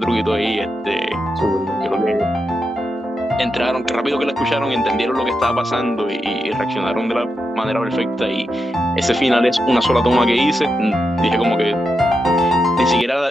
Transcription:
\new Staff \with { instrumentName = "Grand piano" } { \time 4/4 \key f \major \tempo 4 = 111 << { a''8 f''16 g''16 f''8 a''8 c'''16 a''16 bes''8 a''16 f''16 g''16 e''16 | f''16 g''16 a''16 g''16 f''8. e''16 f''2 | bes''8. a''16 g''8 bes''16 c'''16 d'''4. g''8 | a''2. r4 |
a''8 f''16 g''16 f''8 a''16 bes''16 c'''16 a''16 bes''8 a''8 g''8 | f''8 a''16 g''16 f''8. e''16 f''16 g''16 bes''16 a''16 bes''16 c'''16 bes''16 a''16 | } \\ { f,8 <a c' f'>8 <a c' f'>8 <a c' f'>8 e,8 <g c' g'>8 <g c' g'>8 <g c' g'>8 | f,8 <a c' f'>8 <a c' f'>8 <a c' f'>8 c,8 <a c' f'>8 <a c' f'>8 <a c' f'>8 | bes,8 <bes d' g'>8 <bes d' g'>8 <bes d' g'>8 bes,8 <bes d' g'>8 <bes d' g'>8 <bes d' g'>8 | c8 <a c' f'>8 <a c' f'>8 <a c' f'>8 c8 <g c' e'>8 <g c' e'>8 <g c' e'>8 |
f,8 <a c' f'>8 <a c' f'>8 <a c' f'>8 e,8 <g c' g'>8 <g c' g'>8 <g c' g'>8 | f,8 <f c' a'>8 <f c' a'>8 <f c' a'>8 c,8 <f c' a'>8 <f c' a'>8 <f c' a'>8 | } >> }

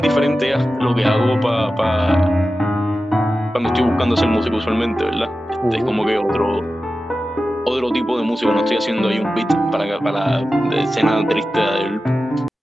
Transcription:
<<
  \new Staff \with { instrumentName = "Grand piano" } { \time 4/4 \key a \minor \tempo 4 = 58 << { d''4 e''4 dis''4 fis''4 | e''2 b'4. r8 | c''4 g''4 f''2 | } \\ { b4 c'8 d'8 dis'4 e'8 fis'8 | e'8 f'16 g'16 a'16 g'16 f'16 g'16 gis'8 a'16 b'16 gis'8 e'16 d'16 | e'2 f'16 g'16 a'16 b'16 a'4 | } >> }
  \new Staff \with { instrumentName = "Grand piano" } { \clef bass \time 4/4 \key a \minor d8 c16 b,16 a,8 g,16 f,16 fis,8 gis,8 a,8 e,16 fis,16 | e,2 e,4. r8 | a8 g16 f16 e8 d16 c16 d8 e8 f8 c16 d16 | }
>>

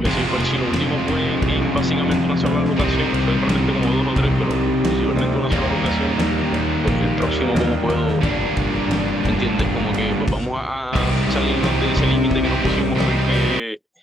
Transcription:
<<
  \new Staff \with { instrumentName = "String machine" } { \time 4/4 \key c \minor \tempo 4 = 88 <f' aes' c'' aes''>1 | <ees' g' c'' g''>1 | <ees' g' bes' g''>1 | <d' g' bes' g''>2. r4 |
\tuplet 3/2 { <e' aes' des'' aes''>8 <ees' g' c'' g''>4~ } <ees' g' c'' g''>2. | }
  \new Staff \with { instrumentName = "Distorted electric guitar" } { \time 4/4 \key c \minor <f, c f aes c'>1 | <c g c' ees'>1 | <ees g bes ees'>1 | <g, d g bes d'>2. r4 |
<c g c' ees' g'>4 <c g c' ees' g'>16 <c' ees' g'>16 <g c' ees' g'>8. <c' ees' g'>16 <g c' ees' g'>8 <c g c' ees' g'>8 <g c' ees' g'>16 <c' ees' g'>16 | }
  \new Staff \with { instrumentName = "Steel-string acoustic guitar" } { \time 4/4 \key c \minor r1 | r1 | <ees g bes ees' g'>8. <bes ees' g'>16 <ees g bes ees' g'>16 <bes ees' g'>16 <g bes ees' g'>4 <g bes ees' g'>8 <ees g bes ees' g'>16 <bes ees' g'>16 <g bes ees' g'>16 <bes ees' g'>16 | <g, d g bes d' g'>8. <g bes d' g'>16 <g, d g bes d' g'>16 <g bes d' g'>16 <g bes d' g'>4 <g bes d' g'>16 <g bes d' g'>16 r4 |
<c g c' ees' g'>8 <g c' ees' g'>8 <c g c' ees' g'>8 <g c' ees' g'>8. <c' ees' g'>16 <g c' ees' g'>16 <c' ees' g'>16 <c g c' ees' g'>8 <g c' ees' g'>16 <c' ees' g'>16 | }
  \new Staff \with { instrumentName = "Picked electric bass" } { \clef bass \time 4/4 \key c \minor f,,8 f,,8 f,,8 f,,8 c,8 f,,8 f,,8 d,8 | c,8 c,8 c,8 c,8 c,8 c,8 c,8 d,8 | ees,8 ees,8 ees,8 ees,8 bes,,8 ees,8 ees,8 ees,8 | g,,8 g,,8 g,,8 g,,8 g,,8 g,,8 r4 |
c,8 c,8 c,8 c,8 c,8 c,8 c,4 | }
  \new DrumStaff \with { instrumentName = "Drums" } \drummode { \time 4/4 <cymc bd>8 cymr8 <cymr sn>8 cymr8 <bd cymr>8 cymr8 <cymr sn>8 cymr16 sn16 | <bd cymr>8 cymr8 <cymr sn>8 cymr8 <bd cymr>8 cymr8 <cymr sn>8 cymr8 | <bd cymr>8 cymr8 <cymr sn>8 cymr8 <bd cymr>8 cymr8 <cymr sn>8 cymr16 sn16 | <bd cymr>8 <bd cymr>8 <cymr sn>8 <bd cymr>8 <bd cymr>8 cymr8 <cymc bd>4 |
<cymc bd>8 hho8 <hho sn>8 <hho bd>8 <hho bd>8 <hho bd>8 <hho sn>8 hho8 | }
>>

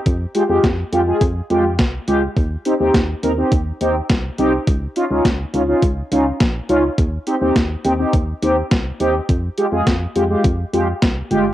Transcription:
<<
  \new Staff \with { instrumentName = "Analog polysynth" } { \time 4/4 \key ees \mixolydian \tempo 4 = 104 r8 <aes f' g'>16 <aes f' g'>16 r8 <aes f' g'>16 <aes f' aes'>16 r8 <aes f' g'>16 r8. <aes f' g'>16 r16 | r8 <c' ees' g'>16 <c' ees' g'>16 r8 <c' ees' bes'>16 <c' ees' g'>16 r8 <c' ees' g'>16 r8. <c' ees' g'>16 r16 | r8 <des' ees' f'>16 <des' ees' f'>16 r8 <des' ees' f'>16 <des' ees' f'>16 r8 <des' ees' f'>16 r8. <des' ees' f'>16 r16 | r8 <c' ees' g'>16 <c' ees' g'>16 r8 <c' ees' g'>16 <c' ees' g'>16 r8 <c' ees' g'>16 r8. <c' ees' g'>16 r16 |
r8 <aes f' g'>16 <aes f' aes'>16 r8 <aes f' g'>16 <aes f' g'>16 r8 <aes f' g'>16 r8. <aes f' g'>16 r16 | }
  \new Staff \with { instrumentName = "FM bass" } { \clef bass \time 4/4 \key ees \mixolydian f,8 r16 f,16 f,8 f,8 f,8 f,8 c,8 des,8 | ees,8 r16 ees,16 ees,8 ees,8 ees,8 ees,8 c,8 c,8 | des,8 r16 des,16 des,8 des,8 des,8 des,8 bes,,8 des,8 | ees,8 r16 ees,16 ees,8 ees,8 ees,8 ees,8 c,8 ees,8 |
f,8 r16 f,16 f,8 f,8 f,8 f,8 c,8 g,,8 | }
  \new DrumStaff \with { instrumentName = "Drums" } \drummode { \time 4/4 <hh bd>8 hh8 <hh bd sn>8 hh8 <hh bd>8 hh8 <hh bd sn>8 hh8 | <hh bd>8 hh8 <hh bd sn>8 hh8 <hh bd>8 hh8 <hh bd sn>8 hh8 | <hh bd>8 hh8 <hh bd sn>8 hh8 <hh bd>8 hh8 <hh bd sn>8 hh8 | <hh bd>8 hh8 <hh bd sn>8 hh8 <hh bd>8 hh8 <hh bd sn>8 hh8 |
<hh bd>8 hh8 <hh bd sn>8 hh8 <hh bd>8 hh8 <hh bd sn>8 hh8 | }
>>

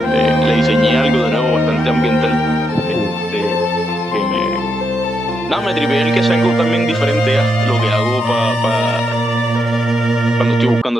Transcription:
<<
  \new Staff \with { instrumentName = "Violin" } { \time 6/8 \key bes \major \tempo 4. = 44 g''8 f''4 ees''8 g''4 | a''4. c'''8 a''4 | g''4 f''4. c'''8 | bes''4. r4. | }
  \new Staff \with { instrumentName = "Viola" } { \time 6/8 \key bes \major c''4. bes'4. | a'2~ a'16 r8. | bes'4. c''8 d''8 ees''8 | d''8 bes'8 d''8 bes'4. | }
  \new Staff \with { instrumentName = "Violin" } { \time 6/8 \key bes \major c'16 ees'16 g'16 c''16 g'16 ees'16 c'16 ees'16 g'16 c''16 g'16 ees'16 | c'16 f'16 a'16 c''16 a'16 f'16 c'16 f'16 a'16 c''16 a'16 f'16 | d''4. ees''4. | d''2. | }
  \new Staff \with { instrumentName = "Cello" } { \clef bass \time 6/8 \key bes \major ees,4. ees,4. | f,4. c,4. | bes,4. a,4. | bes,2. | }
>>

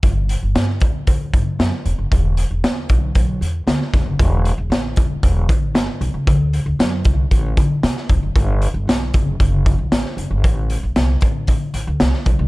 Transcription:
<<
  \new Staff \with { instrumentName = "Upright bass" } { \clef bass \time 4/4 \key g \major \tempo 4 = 115 g,,8. g,,16 g,8 d,8 d,8 g,8 fis,16 r16 e,,16 fis,,16 | e,,8. e,,16 r8 b,,8 b,,8 e,8 d,16 r16 e,,16 fis,,16 | e,,8. e,,16 a,,8 e,,8 e,,8 a,,8 g,,16 r16 b,,16 cis,16 | d,8. d,16 fis,8 c,8 a,,8 d8 c16 r16 e,,16 fis,,16 |
g,,8. g,,16 b,,8 fis,,8 fis,,8. b,,16 a,,16 r16 fis,,16 g,,16 | a,,8. a,,16 c,8 a,,8. r16 a,,16 d,16 c,16 r16 b,,16 c,16 | }
  \new DrumStaff \with { instrumentName = "Drums" } \drummode { \time 4/4 <hh bd>8 hh8 <hh sn>8 <hh bd>8 <hh bd>8 <hh bd>8 <hh sn>8 hh8 | <hh bd>8 hh8 <hh sn>8 <hh bd>8 <hh bd>8 hh8 <hh sn>16 sn16 <hh bd sn>8 | <hh bd>8 hh8 <hh sn>8 <hh bd>8 <hh bd>8 <hh bd>8 <hh sn>8 hh8 | <hh bd>8 hh8 <hh sn>8 <hh bd>8 <hh bd>8 <hh bd>8 <hh sn>16 sn16 <hh bd>8 |
<hh bd>8 hh8 <hh sn>8 <hh bd>8 <hh bd>8 <hh bd>8 <hh sn>16 sn16 hh8 | <hh bd>8 hh8 <hh sn>8 <hh bd>8 <hh bd>8 hh8 <hh sn>16 sn16 <hh bd>8 | }
>>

